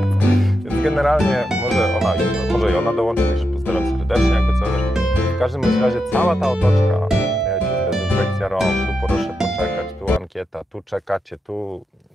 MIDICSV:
0, 0, Header, 1, 6, 480
1, 0, Start_track
1, 0, Key_signature, 0, "major"
1, 0, Tempo, 493421
1, 684, Time_signature, 4, 2, 24, 8
1, 9888, End_track
2, 0, Start_track
2, 0, Title_t, "Steel-string acoustic guitar"
2, 0, Program_c, 0, 25
2, 0, Note_on_c, 0, 71, 76
2, 171, Note_off_c, 0, 71, 0
2, 1168, Note_on_c, 0, 81, 85
2, 1461, Note_off_c, 0, 81, 0
2, 1467, Note_on_c, 0, 78, 90
2, 1638, Note_off_c, 0, 78, 0
2, 1663, Note_on_c, 0, 79, 94
2, 1949, Note_off_c, 0, 79, 0
2, 1956, Note_on_c, 0, 76, 88
2, 2123, Note_off_c, 0, 76, 0
2, 2134, Note_on_c, 0, 72, 74
2, 2274, Note_off_c, 0, 72, 0
2, 2274, Note_on_c, 0, 69, 76
2, 2430, Note_on_c, 0, 65, 66
2, 2434, Note_off_c, 0, 69, 0
2, 3620, Note_off_c, 0, 65, 0
2, 4044, Note_on_c, 0, 74, 70
2, 4789, Note_off_c, 0, 74, 0
2, 4822, Note_on_c, 0, 72, 72
2, 5272, Note_off_c, 0, 72, 0
2, 5474, Note_on_c, 0, 71, 75
2, 6225, Note_off_c, 0, 71, 0
2, 6256, Note_on_c, 0, 69, 76
2, 6709, Note_off_c, 0, 69, 0
2, 6913, Note_on_c, 0, 76, 99
2, 7665, Note_off_c, 0, 76, 0
2, 7708, Note_on_c, 0, 74, 90
2, 8156, Note_off_c, 0, 74, 0
2, 8372, Note_on_c, 0, 79, 105
2, 9115, Note_off_c, 0, 79, 0
2, 9148, Note_on_c, 0, 77, 91
2, 9596, Note_off_c, 0, 77, 0
2, 9888, End_track
3, 0, Start_track
3, 0, Title_t, "Steel pan"
3, 0, Program_c, 1, 114
3, 0, Note_on_c, 1, 62, 88
3, 215, Note_off_c, 1, 62, 0
3, 231, Note_on_c, 1, 59, 65
3, 665, Note_off_c, 1, 59, 0
3, 9888, End_track
4, 0, Start_track
4, 0, Title_t, "Steel-string acoustic guitar"
4, 0, Program_c, 2, 25
4, 200, Note_on_c, 2, 50, 81
4, 208, Note_on_c, 2, 53, 84
4, 209, Note_on_c, 2, 62, 95
4, 210, Note_on_c, 2, 59, 93
4, 217, Note_on_c, 2, 67, 99
4, 314, Note_off_c, 2, 50, 0
4, 317, Note_off_c, 2, 53, 0
4, 318, Note_off_c, 2, 59, 0
4, 318, Note_off_c, 2, 62, 0
4, 322, Note_off_c, 2, 67, 0
4, 680, Note_on_c, 2, 48, 56
4, 683, Note_on_c, 2, 55, 63
4, 684, Note_on_c, 2, 59, 63
4, 691, Note_on_c, 2, 64, 68
4, 694, Note_on_c, 2, 67, 64
4, 892, Note_off_c, 2, 48, 0
4, 894, Note_off_c, 2, 55, 0
4, 894, Note_off_c, 2, 59, 0
4, 898, Note_off_c, 2, 64, 0
4, 899, Note_off_c, 2, 67, 0
4, 1156, Note_on_c, 2, 55, 70
4, 1157, Note_on_c, 2, 48, 78
4, 1164, Note_on_c, 2, 59, 80
4, 1166, Note_on_c, 2, 64, 78
4, 1171, Note_on_c, 2, 67, 82
4, 1271, Note_off_c, 2, 55, 0
4, 1272, Note_off_c, 2, 48, 0
4, 1275, Note_off_c, 2, 59, 0
4, 1276, Note_off_c, 2, 64, 0
4, 1279, Note_off_c, 2, 67, 0
4, 1630, Note_on_c, 2, 53, 60
4, 1636, Note_on_c, 2, 60, 59
4, 1648, Note_on_c, 2, 69, 65
4, 1649, Note_on_c, 2, 64, 66
4, 1847, Note_off_c, 2, 53, 0
4, 1850, Note_off_c, 2, 60, 0
4, 1856, Note_off_c, 2, 64, 0
4, 1856, Note_off_c, 2, 69, 0
4, 2118, Note_on_c, 2, 60, 77
4, 2120, Note_on_c, 2, 53, 77
4, 2129, Note_on_c, 2, 64, 86
4, 2134, Note_on_c, 2, 69, 84
4, 2232, Note_off_c, 2, 60, 0
4, 2233, Note_off_c, 2, 53, 0
4, 2238, Note_off_c, 2, 64, 0
4, 2240, Note_off_c, 2, 69, 0
4, 2601, Note_on_c, 2, 50, 66
4, 2602, Note_on_c, 2, 53, 58
4, 2611, Note_on_c, 2, 62, 63
4, 2614, Note_on_c, 2, 60, 66
4, 2617, Note_on_c, 2, 69, 70
4, 2813, Note_off_c, 2, 50, 0
4, 2813, Note_off_c, 2, 53, 0
4, 2818, Note_off_c, 2, 62, 0
4, 2819, Note_off_c, 2, 60, 0
4, 2821, Note_off_c, 2, 69, 0
4, 3078, Note_on_c, 2, 50, 77
4, 3081, Note_on_c, 2, 53, 80
4, 3081, Note_on_c, 2, 60, 87
4, 3090, Note_on_c, 2, 69, 88
4, 3094, Note_on_c, 2, 62, 95
4, 3192, Note_off_c, 2, 50, 0
4, 3194, Note_off_c, 2, 53, 0
4, 3194, Note_off_c, 2, 60, 0
4, 3199, Note_off_c, 2, 69, 0
4, 3200, Note_off_c, 2, 62, 0
4, 3554, Note_on_c, 2, 48, 62
4, 3556, Note_on_c, 2, 55, 60
4, 3562, Note_on_c, 2, 67, 68
4, 3566, Note_on_c, 2, 59, 68
4, 3566, Note_on_c, 2, 64, 65
4, 3770, Note_off_c, 2, 48, 0
4, 3770, Note_off_c, 2, 55, 0
4, 3773, Note_off_c, 2, 67, 0
4, 3775, Note_off_c, 2, 59, 0
4, 3775, Note_off_c, 2, 64, 0
4, 4034, Note_on_c, 2, 48, 73
4, 4039, Note_on_c, 2, 55, 81
4, 4044, Note_on_c, 2, 59, 84
4, 4047, Note_on_c, 2, 67, 90
4, 4049, Note_on_c, 2, 64, 88
4, 4151, Note_off_c, 2, 48, 0
4, 4153, Note_off_c, 2, 55, 0
4, 4156, Note_off_c, 2, 59, 0
4, 4157, Note_off_c, 2, 67, 0
4, 4158, Note_off_c, 2, 64, 0
4, 4520, Note_on_c, 2, 48, 64
4, 4525, Note_on_c, 2, 53, 67
4, 4530, Note_on_c, 2, 60, 64
4, 4532, Note_on_c, 2, 64, 70
4, 4536, Note_on_c, 2, 69, 65
4, 4732, Note_off_c, 2, 48, 0
4, 4735, Note_off_c, 2, 53, 0
4, 4738, Note_off_c, 2, 60, 0
4, 4739, Note_off_c, 2, 64, 0
4, 4741, Note_off_c, 2, 69, 0
4, 5014, Note_on_c, 2, 48, 78
4, 5018, Note_on_c, 2, 53, 89
4, 5022, Note_on_c, 2, 60, 79
4, 5024, Note_on_c, 2, 64, 90
4, 5026, Note_on_c, 2, 69, 87
4, 5121, Note_off_c, 2, 48, 0
4, 5123, Note_off_c, 2, 53, 0
4, 5125, Note_off_c, 2, 60, 0
4, 5126, Note_off_c, 2, 64, 0
4, 5127, Note_off_c, 2, 69, 0
4, 5478, Note_on_c, 2, 50, 60
4, 5481, Note_on_c, 2, 57, 67
4, 5484, Note_on_c, 2, 66, 69
4, 5489, Note_on_c, 2, 60, 64
4, 5493, Note_on_c, 2, 69, 67
4, 5692, Note_off_c, 2, 50, 0
4, 5693, Note_off_c, 2, 57, 0
4, 5695, Note_off_c, 2, 66, 0
4, 5697, Note_off_c, 2, 60, 0
4, 5699, Note_off_c, 2, 69, 0
4, 5951, Note_on_c, 2, 50, 85
4, 5953, Note_on_c, 2, 57, 81
4, 5958, Note_on_c, 2, 69, 98
4, 5959, Note_on_c, 2, 60, 87
4, 5962, Note_on_c, 2, 66, 82
4, 6069, Note_off_c, 2, 50, 0
4, 6071, Note_off_c, 2, 57, 0
4, 6073, Note_off_c, 2, 69, 0
4, 6074, Note_off_c, 2, 60, 0
4, 6075, Note_off_c, 2, 66, 0
4, 6431, Note_on_c, 2, 48, 64
4, 6432, Note_on_c, 2, 53, 58
4, 6436, Note_on_c, 2, 62, 66
4, 6437, Note_on_c, 2, 60, 69
4, 6443, Note_on_c, 2, 67, 72
4, 6649, Note_off_c, 2, 48, 0
4, 6649, Note_off_c, 2, 53, 0
4, 6651, Note_off_c, 2, 62, 0
4, 6652, Note_off_c, 2, 60, 0
4, 6655, Note_off_c, 2, 67, 0
4, 6917, Note_on_c, 2, 48, 76
4, 6919, Note_on_c, 2, 62, 91
4, 6920, Note_on_c, 2, 53, 74
4, 6923, Note_on_c, 2, 60, 85
4, 6926, Note_on_c, 2, 67, 89
4, 7033, Note_off_c, 2, 48, 0
4, 7034, Note_off_c, 2, 62, 0
4, 7035, Note_off_c, 2, 53, 0
4, 7036, Note_off_c, 2, 60, 0
4, 7037, Note_off_c, 2, 67, 0
4, 7400, Note_on_c, 2, 48, 54
4, 7405, Note_on_c, 2, 60, 69
4, 7407, Note_on_c, 2, 53, 58
4, 7407, Note_on_c, 2, 62, 70
4, 7412, Note_on_c, 2, 67, 61
4, 7613, Note_off_c, 2, 48, 0
4, 7616, Note_off_c, 2, 60, 0
4, 7617, Note_off_c, 2, 53, 0
4, 7617, Note_off_c, 2, 62, 0
4, 7619, Note_off_c, 2, 67, 0
4, 7877, Note_on_c, 2, 48, 86
4, 7879, Note_on_c, 2, 53, 78
4, 7886, Note_on_c, 2, 60, 90
4, 7888, Note_on_c, 2, 67, 97
4, 7889, Note_on_c, 2, 62, 91
4, 7993, Note_off_c, 2, 48, 0
4, 7994, Note_off_c, 2, 53, 0
4, 7998, Note_off_c, 2, 60, 0
4, 7998, Note_off_c, 2, 67, 0
4, 7999, Note_off_c, 2, 62, 0
4, 8360, Note_on_c, 2, 48, 63
4, 8365, Note_on_c, 2, 55, 62
4, 8371, Note_on_c, 2, 64, 68
4, 8372, Note_on_c, 2, 59, 64
4, 8373, Note_on_c, 2, 67, 74
4, 8574, Note_off_c, 2, 48, 0
4, 8576, Note_off_c, 2, 55, 0
4, 8579, Note_off_c, 2, 64, 0
4, 8580, Note_off_c, 2, 59, 0
4, 8580, Note_off_c, 2, 67, 0
4, 8837, Note_on_c, 2, 48, 83
4, 8840, Note_on_c, 2, 55, 78
4, 8844, Note_on_c, 2, 59, 88
4, 8845, Note_on_c, 2, 64, 86
4, 8850, Note_on_c, 2, 67, 90
4, 8953, Note_off_c, 2, 48, 0
4, 8955, Note_off_c, 2, 55, 0
4, 8957, Note_off_c, 2, 59, 0
4, 8957, Note_off_c, 2, 64, 0
4, 8960, Note_off_c, 2, 67, 0
4, 9330, Note_on_c, 2, 50, 59
4, 9330, Note_on_c, 2, 53, 64
4, 9339, Note_on_c, 2, 60, 65
4, 9341, Note_on_c, 2, 69, 64
4, 9344, Note_on_c, 2, 62, 61
4, 9539, Note_off_c, 2, 50, 0
4, 9539, Note_off_c, 2, 53, 0
4, 9543, Note_off_c, 2, 60, 0
4, 9544, Note_off_c, 2, 69, 0
4, 9546, Note_off_c, 2, 62, 0
4, 9800, Note_on_c, 2, 53, 87
4, 9801, Note_on_c, 2, 50, 89
4, 9807, Note_on_c, 2, 60, 87
4, 9812, Note_on_c, 2, 62, 100
4, 9812, Note_on_c, 2, 69, 91
4, 9888, Note_off_c, 2, 50, 0
4, 9888, Note_off_c, 2, 53, 0
4, 9888, Note_off_c, 2, 60, 0
4, 9888, Note_off_c, 2, 62, 0
4, 9888, Note_off_c, 2, 69, 0
4, 9888, End_track
5, 0, Start_track
5, 0, Title_t, "Upright bass"
5, 0, Program_c, 3, 32
5, 0, Note_on_c, 3, 43, 85
5, 487, Note_off_c, 3, 43, 0
5, 670, Note_on_c, 3, 36, 80
5, 1143, Note_off_c, 3, 36, 0
5, 1155, Note_on_c, 3, 40, 84
5, 1625, Note_off_c, 3, 40, 0
5, 1640, Note_on_c, 3, 41, 76
5, 2102, Note_off_c, 3, 41, 0
5, 2108, Note_on_c, 3, 36, 82
5, 2582, Note_off_c, 3, 36, 0
5, 2596, Note_on_c, 3, 38, 75
5, 3066, Note_off_c, 3, 38, 0
5, 3081, Note_on_c, 3, 37, 78
5, 3548, Note_off_c, 3, 37, 0
5, 3561, Note_on_c, 3, 36, 81
5, 4029, Note_off_c, 3, 36, 0
5, 4041, Note_on_c, 3, 35, 85
5, 4509, Note_off_c, 3, 35, 0
5, 4514, Note_on_c, 3, 36, 74
5, 4983, Note_off_c, 3, 36, 0
5, 4989, Note_on_c, 3, 41, 84
5, 5463, Note_off_c, 3, 41, 0
5, 5474, Note_on_c, 3, 38, 77
5, 5945, Note_off_c, 3, 38, 0
5, 5951, Note_on_c, 3, 42, 81
5, 6422, Note_off_c, 3, 42, 0
5, 6428, Note_on_c, 3, 43, 84
5, 6902, Note_off_c, 3, 43, 0
5, 6918, Note_on_c, 3, 45, 78
5, 7204, Note_off_c, 3, 45, 0
5, 7394, Note_on_c, 3, 41, 80
5, 7863, Note_off_c, 3, 41, 0
5, 7869, Note_on_c, 3, 43, 84
5, 8160, Note_off_c, 3, 43, 0
5, 8359, Note_on_c, 3, 36, 79
5, 8829, Note_off_c, 3, 36, 0
5, 8835, Note_on_c, 3, 40, 81
5, 9307, Note_off_c, 3, 40, 0
5, 9319, Note_on_c, 3, 38, 77
5, 9789, Note_off_c, 3, 38, 0
5, 9800, Note_on_c, 3, 36, 86
5, 9888, Note_off_c, 3, 36, 0
5, 9888, End_track
6, 0, Start_track
6, 0, Title_t, "Muted upright bass strokes"
6, 7221, Note_on_c, 9, 29, 39
6, 7318, Note_off_c, 9, 29, 0
6, 8189, Note_on_c, 9, 29, 40
6, 8286, Note_off_c, 9, 29, 0
6, 9888, End_track
0, 0, End_of_file